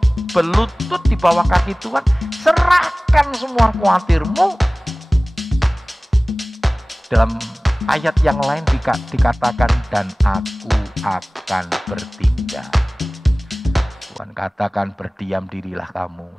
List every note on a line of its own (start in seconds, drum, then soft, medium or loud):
0.03 kick loud
0.03 closed hi-hat medium
0.03 tambourine soft
0.03 cabasa soft
0.17 closed hi-hat soft
0.17 tambourine soft
0.17 high conga medium
0.17 cabasa soft
0.29 open hi-hat loud
0.29 tambourine medium
0.29 cabasa medium
0.43 closed hi-hat soft
0.43 tambourine soft
0.43 cabasa soft
0.54 kick loud
0.54 clap loud
0.54 closed hi-hat medium
0.54 tambourine soft
0.54 cabasa soft
0.69 closed hi-hat soft
0.69 tambourine soft
0.69 cabasa soft
0.80 open hi-hat medium
0.80 tambourine medium
0.80 low conga medium
0.80 cabasa medium
0.94 closed hi-hat soft
0.94 tambourine soft
0.94 cabasa soft
1.05 kick loud
1.05 closed hi-hat medium
1.05 tambourine soft
1.05 low conga medium
1.05 cabasa soft
1.19 closed hi-hat soft
1.19 tambourine soft
1.19 cabasa soft
1.31 open hi-hat loud
1.31 tambourine medium
1.31 high conga medium
1.31 cabasa medium
1.45 kick medium
1.45 closed hi-hat soft
1.45 tambourine soft
1.45 low conga medium
1.45 cabasa soft
1.56 kick loud
1.56 clap loud
1.56 closed hi-hat medium
1.56 tambourine medium
1.56 cabasa soft
1.70 closed hi-hat soft
1.70 tambourine soft
1.70 cabasa soft
1.81 open hi-hat medium
1.81 tambourine medium
1.81 cabasa medium
1.96 closed hi-hat soft
1.96 tambourine soft
1.96 cabasa soft
2.07 kick loud
2.07 closed hi-hat medium
2.07 tambourine soft
2.07 cabasa soft
2.21 closed hi-hat soft
2.21 tambourine soft
2.21 high conga medium
2.21 cabasa soft
2.32 open hi-hat loud
2.32 tambourine medium
2.32 cabasa medium
2.46 closed hi-hat soft
2.46 tambourine soft
2.46 cabasa soft
2.57 kick loud
2.57 clap loud
2.57 closed hi-hat medium
2.57 tambourine soft
2.57 cabasa soft
2.72 closed hi-hat soft
2.72 tambourine soft
2.72 cabasa soft
2.83 open hi-hat medium
2.83 tambourine medium
2.83 cabasa medium
2.97 closed hi-hat soft
2.97 tambourine soft
2.97 cabasa soft
3.08 kick loud
3.08 closed hi-hat medium
3.08 tambourine soft
3.08 cabasa soft
3.23 closed hi-hat soft
3.23 tambourine soft
3.23 cabasa soft
3.34 open hi-hat loud
3.34 tambourine medium
3.34 cabasa medium
3.48 closed hi-hat soft
3.48 tambourine soft
3.48 cabasa soft
3.59 kick loud
3.59 clap loud
3.59 closed hi-hat medium
3.59 tambourine soft
3.59 cabasa soft
3.74 closed hi-hat soft
3.74 tambourine soft
3.74 high conga medium
3.74 cabasa soft
3.85 open hi-hat medium
3.85 tambourine medium
3.85 cabasa medium
3.98 closed hi-hat soft
3.98 tambourine soft
3.98 cabasa soft
4.10 kick loud
4.10 closed hi-hat medium
4.10 tambourine soft
4.10 cabasa soft
4.24 closed hi-hat soft
4.24 tambourine soft
4.24 high conga medium
4.24 cabasa soft
4.36 open hi-hat loud
4.36 tambourine medium
4.36 cabasa medium
4.50 closed hi-hat soft
4.50 tambourine soft
4.50 cabasa soft
4.61 kick loud
4.61 clap loud
4.61 closed hi-hat medium
4.61 tambourine soft
4.61 cabasa soft
4.75 closed hi-hat soft
4.75 tambourine soft
4.75 cabasa soft
4.87 open hi-hat medium
4.87 tambourine medium
4.87 low conga medium
4.87 cabasa medium
5.01 closed hi-hat soft
5.01 tambourine soft
5.01 cabasa soft
5.12 kick loud
5.12 closed hi-hat medium
5.12 tambourine soft
5.12 low conga medium
5.12 cabasa soft
5.26 closed hi-hat soft
5.26 tambourine soft
5.26 cabasa soft
5.38 open hi-hat loud
5.38 tambourine medium
5.38 high conga medium
5.38 cabasa medium
5.51 kick medium
5.51 closed hi-hat soft
5.51 tambourine soft
5.51 low conga medium
5.51 cabasa soft
5.63 kick loud
5.63 clap loud
5.63 closed hi-hat medium
5.63 tambourine medium
5.63 cabasa soft
5.77 closed hi-hat soft
5.77 tambourine soft
5.77 cabasa soft
5.88 open hi-hat medium
5.88 tambourine medium
5.88 cabasa medium
6.03 closed hi-hat soft
6.03 tambourine soft
6.03 cabasa soft
6.13 kick loud
6.13 closed hi-hat medium
6.13 tambourine soft
6.13 cabasa soft
6.28 closed hi-hat soft
6.28 tambourine soft
6.28 high conga medium
6.28 cabasa soft
6.39 open hi-hat medium
6.39 tambourine medium
6.39 cabasa medium
6.53 closed hi-hat soft
6.53 tambourine soft
6.53 cabasa soft
6.64 kick loud
6.64 clap loud
6.64 closed hi-hat medium
6.64 tambourine soft
6.64 cabasa soft
6.79 closed hi-hat soft
6.79 tambourine soft
6.79 cabasa soft
6.89 open hi-hat medium
6.89 tambourine medium
6.89 cabasa medium
7.04 closed hi-hat soft
7.04 tambourine soft
7.04 cabasa soft
7.15 kick loud
7.15 closed hi-hat medium
7.15 tambourine soft
7.15 cabasa soft
7.30 closed hi-hat soft
7.30 tambourine soft
7.30 cabasa soft
7.41 open hi-hat loud
7.41 tambourine medium
7.41 cabasa medium
7.55 closed hi-hat soft
7.55 tambourine soft
7.55 cabasa soft
7.66 kick loud
7.66 clap loud
7.66 closed hi-hat medium
7.66 tambourine medium
7.66 cabasa soft
7.80 closed hi-hat soft
7.80 tambourine soft
7.80 high conga medium
7.80 cabasa soft
7.92 open hi-hat medium
7.92 tambourine medium
7.92 cabasa medium
8.06 closed hi-hat soft
8.06 tambourine soft
8.06 cabasa soft
8.17 kick loud
8.17 closed hi-hat medium
8.17 tambourine soft
8.17 cabasa soft
8.31 closed hi-hat soft
8.31 tambourine soft
8.31 high conga medium
8.31 cabasa soft
8.43 open hi-hat loud
8.43 tambourine medium
8.43 cabasa medium
8.57 closed hi-hat soft
8.57 tambourine soft
8.57 cabasa soft
8.68 kick loud
8.68 clap loud
8.68 closed hi-hat medium
8.68 tambourine medium
8.68 cabasa soft
8.82 closed hi-hat soft
8.82 tambourine soft
8.82 cabasa soft
8.93 open hi-hat medium
8.93 tambourine medium
8.93 low conga medium
8.93 cabasa medium
9.07 closed hi-hat soft
9.07 tambourine soft
9.07 cabasa soft
9.19 kick loud
9.19 closed hi-hat medium
9.19 tambourine medium
9.19 low conga medium
9.19 cabasa soft
9.33 closed hi-hat soft
9.33 tambourine soft
9.33 cabasa soft
9.44 open hi-hat loud
9.44 tambourine medium
9.44 high conga medium
9.44 cabasa medium
9.58 kick medium
9.58 closed hi-hat soft
9.58 tambourine soft
9.58 low conga medium
9.58 cabasa soft
9.70 kick loud
9.70 clap loud
9.70 closed hi-hat medium
9.70 tambourine medium
9.70 cabasa soft
9.84 closed hi-hat soft
9.84 tambourine soft
9.84 cabasa soft
9.95 open hi-hat medium
9.95 tambourine medium
9.95 cabasa medium
10.09 closed hi-hat soft
10.09 tambourine soft
10.09 cabasa soft
10.20 kick loud
10.20 closed hi-hat medium
10.20 tambourine medium
10.20 cabasa soft
10.34 closed hi-hat soft
10.34 tambourine soft
10.34 high conga medium
10.34 cabasa soft
10.45 open hi-hat loud
10.45 tambourine loud
10.45 cabasa medium
10.60 closed hi-hat soft
10.60 tambourine soft
10.60 cabasa soft
10.71 kick loud
10.71 clap loud
10.71 closed hi-hat medium
10.71 tambourine medium
10.71 cabasa soft
10.85 closed hi-hat soft
10.85 tambourine soft
10.85 cabasa soft
10.96 open hi-hat medium
10.96 tambourine medium
10.96 low conga medium
10.96 cabasa medium
11.11 closed hi-hat soft
11.11 tambourine soft
11.11 cabasa soft
11.22 closed hi-hat medium
11.22 tambourine medium
11.22 cabasa soft
11.36 clap soft
11.36 closed hi-hat soft
11.36 tambourine soft
11.36 cabasa soft
11.47 open hi-hat loud
11.47 tambourine medium
11.47 cabasa medium
11.62 closed hi-hat soft
11.62 tambourine soft
11.62 cabasa soft
11.73 clap loud
11.73 closed hi-hat medium
11.73 tambourine soft
11.73 cabasa soft
11.87 closed hi-hat soft
11.87 tambourine soft
11.87 high conga medium
11.87 cabasa soft
11.98 open hi-hat medium
11.98 tambourine medium
11.98 cabasa medium
12.12 closed hi-hat soft
12.12 tambourine soft
12.12 cabasa soft
12.24 kick loud
12.24 closed hi-hat medium
12.24 tambourine medium
12.24 cabasa soft
12.38 closed hi-hat soft
12.38 tambourine soft
12.38 high conga medium
12.38 cabasa soft
12.49 open hi-hat loud
12.49 tambourine loud
12.49 cabasa medium
12.63 closed hi-hat soft
12.63 tambourine soft
12.63 cabasa soft
12.74 kick loud
12.74 clap loud
12.74 closed hi-hat medium
12.74 tambourine medium
12.74 cabasa soft
12.89 closed hi-hat soft
12.89 tambourine soft
12.89 cabasa soft
13.00 open hi-hat medium
13.00 tambourine medium
13.00 low conga medium
13.00 cabasa medium
13.14 closed hi-hat soft
13.14 tambourine soft
13.14 cabasa soft
13.25 kick loud
13.25 closed hi-hat medium
13.25 tambourine medium
13.25 low conga medium
13.25 cabasa soft
13.39 closed hi-hat soft
13.39 tambourine soft
13.39 cabasa soft
13.51 open hi-hat loud
13.51 tambourine medium
13.51 high conga medium
13.51 cabasa medium
13.65 kick medium
13.65 closed hi-hat soft
13.65 tambourine soft
13.65 low conga medium
13.65 cabasa soft
13.76 kick loud
13.76 clap loud
13.76 closed hi-hat medium
13.76 tambourine medium
13.76 cabasa soft
13.90 closed hi-hat soft
13.90 tambourine soft
13.90 cabasa soft
14.01 open hi-hat medium
14.01 tambourine medium
14.01 cabasa medium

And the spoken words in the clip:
berlutut di bawah kaki Tuhan, serahkan semua khawatirmu. Dalam ayat yang lain dikatakan, dan aku akan bertindak. Tuhan katakan berdiam dirilah kamu.